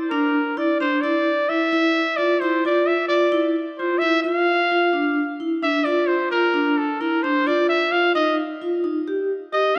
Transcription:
0.10 0.34 D4 medium
0.10 0.59 A#4 medium
0.57 0.69 E4 medium
0.57 0.80 D5 medium
0.80 0.92 D4 medium
0.80 1.03 C5 medium
1.01 1.26 E4 medium
1.01 1.50 D5 medium
1.49 1.61 E4 medium
1.49 2.18 E5 loud
1.72 1.95 E4 medium
2.16 2.30 F4 medium
2.16 2.41 D5 medium
2.40 2.53 E4 medium
2.40 2.63 C5 medium
2.65 2.88 F4 medium
2.65 2.88 D5 medium
2.87 3.08 E5 loud
3.08 3.21 F4 medium
3.08 3.48 D5 medium
3.32 3.55 E4 medium
3.78 3.91 F4 medium
3.78 4.00 C5 medium
3.98 4.13 E4 medium
3.98 4.22 E5 loud
4.23 4.47 F4 medium
4.23 5.34 F5 loud
4.71 4.83 F4 medium
4.93 5.16 D4 medium
5.40 5.51 E4 medium
5.63 5.74 D4 medium
5.63 5.86 E5 loud
5.84 6.09 F4 medium
5.84 6.09 D5 medium
6.07 6.30 C5 medium
6.31 6.43 F4 medium
6.31 6.79 A#4 medium
6.54 6.77 D4 medium
6.78 7.02 A4 medium
7.00 7.12 E4 medium
7.00 7.24 A#4 medium
7.23 7.36 D4 medium
7.23 7.48 C5 medium
7.46 7.70 F4 medium
7.46 7.68 D5 loud
7.69 7.93 E5 loud
7.91 8.04 F4 medium
7.91 8.15 F5 loud
8.15 8.38 D#4 medium
8.15 8.36 D#5 medium
8.62 8.73 F4 medium
8.84 8.96 D#4 medium
9.08 9.31 G4 medium
9.53 9.64 G4 medium
9.53 9.77 D#5 loud

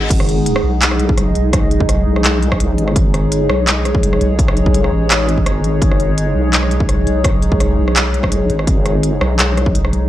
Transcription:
0.00 10.08 G#3 medium
0.00 10.08 D#4 medium
0.00 10.08 G#4 medium
0.00 0.65 F#5 medium
0.00 reverse cymbal medium
0.10 0.62 G#1 loud
0.10 kick loud
0.10 closed hi-hat medium
0.10 crash medium
0.20 cross-stick medium
0.29 closed hi-hat soft
0.46 closed hi-hat medium
0.56 cross-stick medium
0.63 1.34 B1 loud
0.63 2.43 D#5 medium
0.82 clap loud
0.82 closed hi-hat medium
0.91 cross-stick medium
1.00 closed hi-hat soft
1.09 kick loud
1.18 cross-stick medium
1.18 closed hi-hat medium
1.35 2.05 B1 medium
1.35 closed hi-hat soft
1.53 kick loud
1.53 cross-stick medium
1.53 closed hi-hat medium
1.71 closed hi-hat soft
1.80 kick loud
1.89 cross-stick medium
1.89 closed hi-hat medium
2.07 2.77 B1 loud
2.16 cross-stick medium
2.25 clap loud
2.25 closed hi-hat medium
2.31 10.08 C#5 medium
2.42 closed hi-hat soft
2.52 kick medium
2.52 cross-stick medium
2.60 closed hi-hat medium
2.78 2.95 G#1 loud
2.78 closed hi-hat soft
2.88 cross-stick medium
2.96 3.33 G#1 loud
2.96 kick loud
2.96 closed hi-hat medium
3.14 cross-stick medium
3.14 closed hi-hat soft
3.32 3.48 G1 loud
3.32 closed hi-hat medium
3.49 4.20 B1 loud
3.49 cross-stick medium
3.67 clap loud
3.67 closed hi-hat medium
3.85 cross-stick medium
3.85 closed hi-hat soft
3.95 kick loud
4.03 closed hi-hat medium
4.13 cross-stick medium
4.21 4.91 B1 medium
4.21 closed hi-hat soft
4.39 kick loud
4.39 closed hi-hat medium
4.48 cross-stick medium
4.57 closed hi-hat soft
4.66 kick loud
4.74 closed hi-hat medium
4.84 cross-stick medium
4.92 5.45 A1 loud
5.10 cross-stick medium
5.10 clap loud
5.10 closed hi-hat medium
5.29 closed hi-hat soft
5.38 kick medium
5.46 5.80 G#1 loud
5.46 cross-stick medium
5.46 closed hi-hat medium
5.64 closed hi-hat soft
5.82 6.19 G#1 loud
5.82 kick loud
5.82 closed hi-hat medium
5.91 cross-stick medium
6.00 closed hi-hat soft
6.18 6.34 G1 loud
6.18 closed hi-hat medium
6.35 7.05 B1 medium
6.53 clap loud
6.53 closed hi-hat medium
6.63 cross-stick medium
6.71 closed hi-hat soft
6.80 kick loud
6.89 cross-stick soft
6.89 closed hi-hat medium
7.06 7.77 B1 loud
7.06 closed hi-hat soft
7.24 kick loud
7.24 cross-stick medium
7.24 closed hi-hat medium
7.42 closed hi-hat soft
7.52 kick loud
7.60 cross-stick medium
7.60 closed hi-hat medium
7.78 8.48 B1 loud
7.88 cross-stick medium
7.96 clap loud
7.96 closed hi-hat medium
8.14 closed hi-hat soft
8.23 kick medium
8.23 cross-stick medium
8.32 closed hi-hat medium
8.50 8.66 G#1 medium
8.50 closed hi-hat soft
8.59 cross-stick medium
8.67 9.04 G#1 loud
8.67 kick loud
8.67 closed hi-hat medium
8.86 cross-stick medium
8.86 closed hi-hat soft
9.03 9.20 G1 loud
9.03 closed hi-hat medium
9.21 9.91 B1 loud
9.21 cross-stick medium
9.39 clap loud
9.39 closed hi-hat medium
9.57 cross-stick medium
9.57 closed hi-hat soft
9.66 kick loud
9.75 closed hi-hat medium
9.85 cross-stick medium
9.93 10.08 B1 medium
9.93 closed hi-hat soft

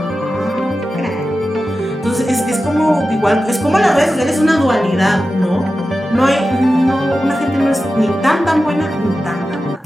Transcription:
0.00 9.77 G3 medium
0.00 9.77 A#3 medium
0.00 4.39 D4 medium
0.00 2.02 G4 medium
0.00 0.11 D5 loud
0.00 2.67 G5 medium
0.00 1.77 A5 medium
0.00 2.06 D6 medium
0.10 0.14 G2 medium
0.10 0.84 C5 loud
0.22 0.33 D3 medium
0.34 0.42 G2 medium
0.46 0.54 G3 medium
0.58 0.70 G3 loud
0.70 0.78 G2 loud
0.82 0.87 G3 loud
0.82 1.08 A#4 medium
0.94 1.06 F3 loud
1.06 1.11 G2 medium
1.06 1.54 A4 loud
1.19 1.30 D3 medium
1.31 1.39 G2 medium
1.43 1.51 G2 medium
1.55 1.60 A#3 loud
1.55 1.81 A4 loud
1.63 9.77 G4 medium
1.67 1.75 G2 loud
1.79 1.87 F3 medium
1.79 2.05 G4 medium
1.91 1.96 D3 medium
2.03 2.08 G2 medium
2.03 9.77 G4 medium
2.03 2.29 A#4 loud
2.03 5.93 G5 medium
2.15 2.27 D3 medium
2.28 2.35 G2 loud
2.28 2.53 G5 loud
2.40 2.47 G3 medium
2.52 2.63 G3 loud
2.52 3.00 F5 loud
2.64 2.72 G2 loud
2.64 9.77 D5 medium
2.76 2.81 G3 loud
2.88 3.00 F3 loud
3.00 3.05 G2 medium
3.00 3.74 G5 loud
3.12 3.24 D3 medium
3.24 3.32 G2 loud
3.36 3.44 G3 medium
3.49 3.60 G3 loud
3.61 3.68 G2 loud
3.73 3.77 G3 loud
3.73 3.98 D#5 loud
3.85 3.96 F3 loud
3.97 4.02 G2 medium
3.97 4.45 D5 loud
4.09 4.21 D3 medium
4.21 4.29 G2 loud
4.21 9.77 C4 medium
4.33 4.41 G3 medium
4.45 4.57 G3 loud
4.57 4.65 G2 medium
4.69 4.74 G3 loud
4.69 4.95 C5 loud
4.81 4.93 F3 loud
4.94 4.98 G2 medium
4.94 5.66 A#4 loud
5.06 5.17 D3 medium
5.18 5.26 G2 loud
5.30 5.38 G3 medium
5.42 5.54 G3 loud
5.54 5.62 G2 loud
5.66 5.71 G3 loud
5.78 5.90 F3 loud
5.90 5.95 G2 medium
5.90 6.16 D5 loud
5.90 9.77 A#5 medium
6.02 6.14 D3 medium
6.15 6.22 G2 loud
6.15 6.40 F5 loud
6.27 6.35 G3 medium
6.39 6.50 G3 loud
6.39 6.65 G5 loud
6.51 6.59 G2 loud
6.63 6.68 G3 loud
6.63 6.87 A5 loud
6.75 6.87 F3 loud
6.87 6.92 G2 medium
6.87 7.13 G5 loud
6.99 7.11 D3 medium
7.11 7.19 G2 loud
7.11 7.61 F5 loud
7.23 7.31 G3 medium
7.36 7.47 G3 medium
7.48 7.55 G2 loud
7.60 7.64 G3 loud
7.60 7.86 D#5 medium
7.72 7.83 F3 loud
7.84 7.89 G2 medium
7.84 8.81 D5 loud
7.96 8.08 D3 medium
8.08 8.16 G2 loud
8.20 8.28 G3 medium
8.32 8.44 G3 loud
8.44 8.52 G2 loud
8.57 8.61 G3 loud
8.69 8.80 F3 loud
8.81 8.85 G2 medium
8.93 9.04 D3 medium
9.05 9.13 G2 medium
9.17 9.29 D3 medium
9.29 9.37 G3 loud
9.41 9.49 A#3 medium
9.53 9.61 D4 loud
9.65 9.73 D3 medium

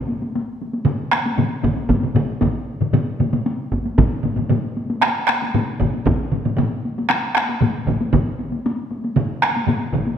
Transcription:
0.08 taiko high soft
0.22 taiko high soft
0.35 taiko high medium
0.61 taiko high soft
0.74 taiko high medium
0.85 taiko low-mid medium
0.85 taiko mid loud
0.85 taiko high medium
1.11 taiko rim medium
1.11 taiko high soft
1.26 taiko high medium
1.38 taiko low-mid medium
1.38 taiko mid medium
1.38 taiko high medium
1.63 taiko medium
1.63 taiko low-mid medium
1.63 taiko mid loud
1.63 taiko high medium
1.76 taiko high medium
1.89 taiko medium
1.89 taiko low-mid medium
1.89 taiko mid medium
1.89 taiko high medium
2.02 taiko low-mid medium
2.02 taiko mid medium
2.15 taiko low-mid medium
2.15 taiko mid loud
2.15 taiko high medium
2.41 taiko medium
2.41 taiko low-mid loud
2.41 taiko mid medium
2.41 taiko high medium
2.81 taiko low-mid medium
2.81 taiko mid medium
2.93 taiko low-mid medium
2.93 taiko mid loud
2.93 taiko high medium
3.20 taiko low-mid medium
3.20 taiko mid medium
3.20 taiko high medium
3.33 taiko low-mid medium
3.33 taiko mid medium
3.33 taiko high medium
3.46 taiko high medium
3.72 taiko medium
3.72 taiko high medium
3.86 taiko high medium
3.98 taiko medium
3.98 taiko low-mid medium
3.98 taiko mid loud
3.98 taiko high medium
4.23 taiko low-mid medium
4.23 taiko mid medium
4.23 taiko high medium
4.36 taiko low-mid medium
4.36 taiko mid medium
4.36 taiko high medium
4.49 taiko low-mid loud
4.49 taiko mid medium
4.49 taiko high medium
4.77 taiko high soft
4.90 taiko high medium
5.01 taiko rim medium
5.01 taiko high medium
5.27 taiko rim medium
5.27 taiko high soft
5.42 taiko high medium
5.54 taiko low-mid loud
5.54 taiko mid medium
5.54 taiko high medium
5.80 taiko medium
5.80 taiko low-mid loud
5.80 taiko mid loud
5.80 taiko high soft
5.93 taiko high soft
6.06 taiko loud
6.06 taiko low-mid medium
6.06 taiko mid loud
6.06 taiko high medium
6.32 taiko low-mid medium
6.32 taiko mid medium
6.32 taiko high soft
6.45 taiko low-mid medium
6.45 taiko mid medium
6.45 taiko high soft
6.57 taiko low-mid loud
6.57 taiko mid loud
6.57 taiko high medium
6.85 taiko high soft
6.98 taiko high medium
7.09 taiko rim medium
7.09 taiko high medium
7.35 taiko rim medium
7.35 taiko high medium
7.37 taiko rim medium
7.49 taiko high soft
7.61 taiko low-mid medium
7.61 taiko mid medium
7.61 taiko high medium
7.87 taiko medium
7.87 taiko low-mid loud
7.87 taiko mid medium
7.87 taiko high medium
8.01 taiko high medium
8.13 taiko medium
8.13 taiko low-mid medium
8.13 taiko mid loud
8.13 taiko high medium
8.39 taiko high medium
8.52 taiko high medium
8.66 taiko high medium
8.91 taiko high soft
9.04 taiko high medium
9.16 taiko low-mid medium
9.16 taiko mid medium
9.16 taiko high medium
9.42 taiko rim medium
9.42 taiko high medium
9.56 taiko high medium
9.67 taiko low-mid medium
9.67 taiko mid medium
9.67 taiko high medium
9.93 taiko medium
9.93 taiko low-mid medium
9.93 taiko mid medium
9.93 taiko high medium
10.07 taiko high medium

